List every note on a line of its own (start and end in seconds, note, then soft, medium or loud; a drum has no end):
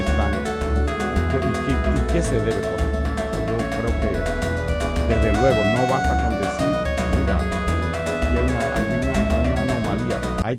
0.00 0.29 A3 medium
0.00 0.29 D4 medium
0.00 0.29 F#4 medium
0.00 0.34 C#5 loud
0.06 0.30 D2 medium
0.06 0.59 D3 soft
0.06 0.19 D4 medium
0.06 0.19 A4 medium
0.06 0.20 D5 medium
0.06 0.20 F#5 medium
0.06 pandeiro medium
0.06 tamborim medium
0.06 maracas medium
0.06 surdo medium
0.21 0.32 A4 soft
0.21 0.32 D5 soft
0.21 0.32 F#5 soft
0.21 pandeiro soft
0.21 maracas soft
0.32 0.70 A3 medium
0.32 0.70 D4 medium
0.32 0.70 F#4 medium
0.32 0.45 B4 medium
0.32 muted cavaquinho stroke soft
0.32 pandeiro medium
0.32 tamborim medium
0.45 0.84 A4 medium
0.45 0.73 A4 medium
0.45 0.73 D5 medium
0.45 0.72 F#5 medium
0.45 pandeiro medium
0.45 maracas medium
0.45 surdo soft
0.61 1.07 D2 medium
0.61 1.13 A2 medium
0.61 pandeiro medium
0.61 tamborim medium
0.61 maracas medium
0.61 surdo loud
0.75 0.98 A3 medium
0.75 0.98 D4 medium
0.75 0.98 F#4 medium
0.75 0.86 A4 soft
0.75 0.86 D5 soft
0.75 0.87 F#5 soft
0.75 pandeiro soft
0.75 maracas soft
0.87 1.00 D4 soft
0.87 1.38 G#4 medium
0.87 1.00 A4 soft
0.87 0.99 D5 medium
0.87 0.98 F#5 medium
0.87 pandeiro medium
0.87 tamborim medium
0.87 maracas medium
0.87 surdo soft
0.99 1.37 G#3 medium
0.99 1.38 B3 medium
0.99 1.38 F#4 medium
0.99 1.14 A4 medium
0.99 1.14 D5 medium
0.99 1.13 F#5 medium
0.99 pandeiro medium
0.99 tamborim medium
0.99 maracas medium
1.15 1.62 E2 medium
1.15 1.67 E3 medium
1.15 1.28 F#4 medium
1.15 1.28 G#4 medium
1.15 1.29 B4 medium
1.15 1.29 E5 medium
1.15 pandeiro medium
1.15 maracas medium
1.15 surdo medium
1.30 1.41 G#4 soft
1.30 1.41 B4 soft
1.30 1.42 E5 soft
1.30 pandeiro soft
1.30 tamborim medium
1.30 maracas soft
1.42 1.68 G#3 medium
1.42 1.68 B3 medium
1.42 1.68 F#4 medium
1.42 1.98 G#4 medium
1.42 muted cavaquinho stroke soft
1.42 pandeiro medium
1.42 tamborim medium
1.42 surdo soft
1.54 pandeiro medium
1.54 tamborim medium
1.54 maracas medium
1.70 2.16 B1 medium
1.70 2.22 B2 soft
1.70 1.83 F#4 medium
1.70 1.83 G#4 medium
1.70 1.83 B4 medium
1.70 1.83 E5 medium
1.70 pandeiro medium
1.70 maracas medium
1.70 surdo loud
1.84 2.07 G#3 medium
1.84 2.07 B3 medium
1.84 2.07 F#4 medium
1.84 1.96 G#4 soft
1.84 1.96 B4 soft
1.84 1.97 E5 medium
1.84 pandeiro soft
1.84 tamborim medium
1.84 maracas soft
1.96 2.09 F#4 medium
1.96 2.09 G#4 medium
1.96 3.59 A4 medium
1.96 2.09 B4 medium
1.96 2.07 E5 medium
1.96 pandeiro medium
1.96 maracas medium
2.09 2.46 A3 medium
2.09 2.46 C#4 medium
2.09 2.47 E4 medium
2.09 2.23 G#4 soft
2.09 2.23 B4 soft
2.09 2.22 E5 soft
2.09 pandeiro medium
2.09 tamborim medium
2.09 maracas medium
2.09 surdo soft
2.24 2.48 A1 medium
2.24 2.76 A2 medium
2.24 2.37 E4 medium
2.24 2.37 A4 medium
2.24 2.37 C#5 medium
2.24 2.37 E5 medium
2.24 pandeiro medium
2.24 tamborim medium
2.24 maracas medium
2.24 surdo medium
2.38 2.50 A4 soft
2.38 2.50 C#5 soft
2.38 2.50 E5 soft
2.38 pandeiro soft
2.38 maracas soft
2.50 2.87 A3 medium
2.50 2.87 C#4 medium
2.50 2.88 E4 medium
2.50 muted cavaquinho stroke soft
2.50 pandeiro medium
2.50 tamborim medium
2.50 maracas medium
2.63 2.91 A4 medium
2.63 2.91 C#5 medium
2.63 2.90 E5 medium
2.63 pandeiro medium
2.63 maracas medium
2.63 surdo soft
2.78 3.25 A1 medium
2.78 3.30 E3 soft
2.78 pandeiro medium
2.78 tamborim medium
2.78 maracas medium
2.78 surdo loud
2.93 3.15 A3 medium
2.93 3.16 C#4 medium
2.93 3.16 E4 medium
2.93 3.05 A4 soft
2.93 3.05 C#5 soft
2.93 3.05 E5 soft
2.93 pandeiro soft
2.93 maracas soft
3.05 3.18 E4 soft
3.05 3.18 A4 soft
3.05 3.17 C#5 soft
3.05 3.16 E5 soft
3.05 pandeiro medium
3.05 tamborim medium
3.05 surdo soft
3.17 3.55 A3 medium
3.17 3.55 C#4 medium
3.17 3.55 E4 medium
3.17 3.32 A4 medium
3.17 3.32 C#5 medium
3.17 3.31 E5 medium
3.17 pandeiro medium
3.17 tamborim medium
3.17 maracas medium
3.33 3.79 A1 medium
3.33 3.85 A2 medium
3.33 3.46 E4 medium
3.33 3.46 A4 medium
3.33 3.46 C#5 medium
3.33 3.46 E5 medium
3.33 pandeiro medium
3.33 maracas medium
3.33 surdo medium
3.47 3.59 A4 soft
3.47 3.59 C#5 soft
3.47 3.59 E5 soft
3.47 pandeiro soft
3.47 tamborim medium
3.47 maracas soft
3.59 3.85 A3 medium
3.59 3.85 C#4 medium
3.59 3.86 E4 medium
3.59 4.16 C#5 medium
3.59 muted cavaquinho stroke soft
3.59 pandeiro medium
3.59 tamborim medium
3.59 maracas medium
3.59 surdo soft
3.72 pandeiro medium
3.72 tamborim medium
3.72 maracas medium
3.87 4.12 F#1 medium
3.87 4.39 E3 medium
3.87 4.00 E4 medium
3.87 4.00 A4 medium
3.87 4.01 C#5 medium
3.87 4.01 E5 medium
3.87 pandeiro medium
3.87 maracas medium
3.87 surdo medium
4.02 4.24 A3 medium
4.02 4.24 C#4 medium
4.02 4.25 E4 medium
4.02 4.13 A4 soft
4.02 4.13 C#5 soft
4.02 4.14 E5 soft
4.02 pandeiro soft
4.02 tamborim medium
4.02 maracas soft
4.13 4.38 E1 medium
4.13 4.26 E4 medium
4.13 4.27 A4 medium
4.13 4.68 B4 medium
4.13 4.26 C#5 medium
4.13 4.25 E5 medium
4.13 pandeiro medium
4.13 surdo soft
4.26 4.64 B3 medium
4.26 4.64 D4 medium
4.26 4.64 G#4 medium
4.26 4.41 A4 soft
4.26 4.40 C#5 soft
4.26 4.40 E5 soft
4.26 pandeiro medium
4.26 tamborim medium
4.26 maracas medium
4.26 surdo soft
4.42 4.77 E1 loud
4.42 4.93 E3 medium
4.42 4.54 E4 soft
4.42 4.55 G#4 medium
4.42 4.55 B4 medium
4.42 4.55 D5 medium
4.42 pandeiro medium
4.42 tamborim medium
4.42 maracas medium
4.42 surdo medium
4.56 4.67 G#4 medium
4.56 4.67 B4 medium
4.56 4.67 D5 medium
4.56 pandeiro soft
4.56 maracas soft
4.68 5.12 D5 loud
4.68 muted cavaquinho stroke soft
4.68 pandeiro medium
4.68 maracas medium
4.68 surdo medium
4.80 4.93 E1 medium
4.80 5.18 B3 medium
4.80 5.18 D4 medium
4.80 5.18 G#4 medium
4.80 4.95 G#4 medium
4.80 4.94 B4 medium
4.80 4.94 D5 medium
4.80 pandeiro medium
4.80 tamborim medium
4.80 maracas medium
4.95 5.31 B1 medium
4.95 5.48 B2 medium
4.95 5.08 E4 medium
4.95 5.09 G#4 medium
4.95 5.09 B4 soft
4.95 5.09 D5 soft
4.95 pandeiro medium
4.95 tamborim medium
4.95 maracas medium
4.95 surdo loud
5.10 5.21 G#4 soft
5.10 5.22 B4 medium
5.10 5.22 D5 medium
5.10 5.37 E5 loud
5.10 pandeiro soft
5.10 tamborim medium
5.10 maracas soft
5.22 5.39 B3 medium
5.22 5.39 D4 medium
5.22 5.39 G#4 medium
5.22 muted cavaquinho stroke soft
5.22 pandeiro medium
5.22 maracas medium
5.34 5.47 G#1 medium
5.34 5.49 G#4 medium
5.34 5.49 B4 medium
5.34 5.48 D5 medium
5.34 5.50 F#5 loud
5.34 pandeiro medium
5.34 tamborim medium
5.34 maracas medium
5.50 5.97 A1 medium
5.50 6.02 A2 medium
5.50 5.76 F#3 medium
5.50 5.76 C#4 medium
5.50 5.76 E4 medium
5.50 5.63 F#4 soft
5.50 5.63 A4 soft
5.50 5.64 C#5 soft
5.50 5.78 E5 loud
5.50 5.64 F#5 medium
5.50 pandeiro medium
5.50 maracas medium
5.50 surdo medium
5.64 5.90 A4 soft
5.64 5.89 C#5 medium
5.64 5.88 F#5 medium
5.64 pandeiro soft
5.64 maracas soft
5.76 6.31 F#5 loud
5.76 pandeiro medium
5.76 tamborim medium
5.76 maracas medium
5.89 6.26 F#3 medium
5.89 6.27 C#4 medium
5.89 6.27 E4 medium
5.89 6.17 A4 medium
5.89 6.17 C#5 medium
5.89 6.16 F#5 medium
5.89 pandeiro medium
5.89 maracas medium
6.04 6.43 E2 medium
6.04 6.56 E3 medium
6.04 pandeiro medium
6.04 tamborim medium
6.04 maracas medium
6.04 surdo loud
6.19 6.30 A4 medium
6.19 6.31 C#5 medium
6.19 6.31 F#5 medium
6.19 pandeiro soft
6.19 tamborim medium
6.19 maracas soft
6.30 6.47 F#3 medium
6.30 6.48 C#4 medium
6.30 6.48 E4 medium
6.30 6.44 F#4 soft
6.30 6.43 A4 soft
6.30 6.42 C#5 soft
6.30 6.57 D5 loud
6.30 6.42 F#5 medium
6.30 pandeiro medium
6.43 6.56 A1 medium
6.43 6.57 A4 medium
6.43 6.57 C#5 medium
6.43 6.57 F#5 medium
6.43 pandeiro medium
6.43 tamborim medium
6.43 maracas medium
6.58 6.94 B1 medium
6.58 7.11 B2 medium
6.58 6.85 F#3 medium
6.58 6.85 A3 medium
6.58 6.71 D#4 soft
6.58 6.85 D#4 medium
6.58 6.72 A4 medium
6.58 6.72 B4 medium
6.58 6.84 D#5 loud
6.58 6.71 D#5 medium
6.58 pandeiro medium
6.58 tamborim medium
6.58 maracas medium
6.58 surdo medium
6.72 6.83 A4 medium
6.72 6.84 B4 medium
6.72 6.84 D#5 medium
6.72 pandeiro soft
6.72 maracas soft
6.84 7.24 C#5 loud
6.84 muted cavaquinho stroke soft
6.84 pandeiro medium
6.84 maracas medium
6.84 surdo medium
6.97 7.10 B1 medium
6.97 7.35 F#3 medium
6.97 7.35 A3 medium
6.97 7.35 D#4 medium
6.97 7.11 A4 medium
6.97 7.11 B4 medium
6.97 7.11 D#5 medium
6.97 pandeiro medium
6.97 tamborim medium
6.97 maracas medium
7.12 7.47 F#2 medium
7.12 7.65 F#2 medium
7.12 7.25 D#4 soft
7.12 7.26 A4 soft
7.12 7.26 B4 soft
7.12 7.25 D#5 medium
7.12 pandeiro medium
7.12 tamborim medium
7.12 maracas medium
7.12 surdo loud
7.26 7.38 A4 medium
7.26 7.38 B4 medium
7.26 7.33 B4 medium
7.26 7.38 D#5 medium
7.26 pandeiro soft
7.26 tamborim medium
7.26 maracas soft
7.38 7.56 F#3 medium
7.38 7.56 A3 medium
7.38 7.56 D#4 medium
7.38 7.96 G#4 medium
7.38 muted cavaquinho stroke soft
7.38 pandeiro medium
7.51 7.64 D#2 medium
7.51 7.66 A4 medium
7.51 7.65 B4 medium
7.51 7.65 D#5 medium
7.51 pandeiro medium
7.51 tamborim medium
7.51 maracas medium
7.66 8.13 E2 medium
7.66 8.19 E3 medium
7.66 7.93 B3 medium
7.66 7.93 D4 medium
7.66 7.79 E4 medium
7.66 7.80 G#4 medium
7.66 7.93 G#4 medium
7.66 7.80 B4 medium
7.66 7.79 D5 medium
7.66 pandeiro medium
7.66 maracas medium
7.66 surdo medium
7.81 8.06 G#4 soft
7.81 8.05 B4 medium
7.81 8.04 D5 medium
7.81 pandeiro soft
7.81 maracas soft
7.94 8.50 E5 loud
7.94 pandeiro medium
7.94 tamborim medium
7.94 maracas medium
8.05 8.43 B3 medium
8.05 8.43 D4 medium
8.05 8.44 G#4 medium
8.05 8.34 G#4 medium
8.05 8.33 B4 medium
8.05 8.33 D5 medium
8.05 pandeiro medium
8.05 maracas medium
8.21 8.60 B1 medium
8.21 8.73 B2 medium
8.21 pandeiro medium
8.21 tamborim medium
8.21 maracas medium
8.21 surdo loud
8.35 8.46 G#4 medium
8.35 8.47 B4 medium
8.35 8.47 D5 medium
8.35 pandeiro soft
8.35 tamborim medium
8.35 maracas soft
8.47 8.71 B3 soft
8.47 8.71 D4 medium
8.47 8.60 E4 medium
8.47 8.61 G#4 soft
8.47 8.71 G#4 medium
8.47 8.60 B4 medium
8.47 9.04 C#5 loud
8.47 8.59 D5 medium
8.47 pandeiro medium
8.47 maracas medium
8.60 8.73 A#1 medium
8.60 8.74 G#4 medium
8.60 8.74 B4 medium
8.60 8.74 D5 medium
8.60 pandeiro medium
8.60 tamborim medium
8.60 maracas medium
8.76 9.10 A1 loud
8.76 9.27 A2 medium
8.76 9.01 G#3 medium
8.76 9.01 C#4 medium
8.76 9.02 E4 medium
8.76 8.88 G#4 medium
8.76 8.88 C#5 medium
8.76 8.89 E5 medium
8.76 8.88 A5 medium
8.76 pandeiro medium
8.76 tamborim medium
8.76 maracas medium
8.76 surdo medium
8.89 9.01 C#5 medium
8.89 9.01 E5 medium
8.89 9.01 A5 medium
8.89 pandeiro soft
8.89 maracas soft
9.02 9.46 E5 loud
9.02 muted cavaquinho stroke soft
9.02 pandeiro medium
9.02 maracas medium
9.02 surdo medium
9.14 9.27 A1 medium
9.14 9.52 G#3 medium
9.14 9.52 C#4 medium
9.14 9.52 E4 medium
9.14 9.28 C#5 medium
9.14 9.28 E5 medium
9.14 9.27 A5 medium
9.14 pandeiro medium
9.14 tamborim medium
9.14 maracas medium
9.29 9.65 E2 loud
9.29 9.82 E3 medium
9.29 9.42 G#4 medium
9.29 9.42 C#5 soft
9.29 9.43 E5 soft
9.29 9.42 A5 medium
9.29 pandeiro medium
9.29 tamborim medium
9.29 maracas medium
9.29 surdo loud
9.44 9.54 C#5 medium
9.44 9.56 D5 medium
9.44 9.55 E5 medium
9.44 9.55 A5 medium
9.44 pandeiro soft
9.44 tamborim medium
9.44 maracas soft
9.55 9.79 G#3 medium
9.55 9.79 C#4 medium
9.55 9.80 E4 medium
9.55 10.04 C#5 loud
9.55 muted cavaquinho stroke soft
9.55 pandeiro medium
9.55 maracas medium
9.67 9.81 A1 medium
9.67 9.82 C#5 medium
9.67 9.82 E5 medium
9.67 9.81 A5 medium
9.67 pandeiro medium
9.67 tamborim medium
9.67 maracas medium
9.83 10.30 B1 medium
9.83 10.35 B2 medium
9.83 10.20 F#3 medium
9.83 10.20 A3 medium
9.83 9.96 D#4 soft
9.83 10.21 D#4 medium
9.83 9.96 A4 medium
9.83 9.97 B4 medium
9.83 9.96 D#5 medium
9.83 pandeiro medium
9.83 maracas medium
9.83 surdo medium
9.97 10.22 A4 medium
9.97 10.22 B4 medium
9.97 10.21 D#5 medium
9.97 pandeiro soft
9.97 maracas soft
10.04 10.12 C#5 medium
10.10 10.42 B4 medium
10.10 pandeiro medium
10.10 tamborim medium
10.10 maracas medium
10.22 10.42 F#3 medium
10.22 10.42 A3 medium
10.22 10.42 D#4 medium
10.22 10.42 A4 medium
10.22 10.42 B4 medium
10.22 10.42 D#5 medium
10.22 pandeiro medium
10.22 maracas medium
10.37 10.42 F#2 medium
10.37 pandeiro medium
10.37 tamborim medium
10.37 maracas medium
10.37 surdo loud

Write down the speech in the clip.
están y, y, qué se debe corregir. Yo creo que desde luego no basta con decir, mira, eh, aquí hay una aquí hay una, anomalía, hay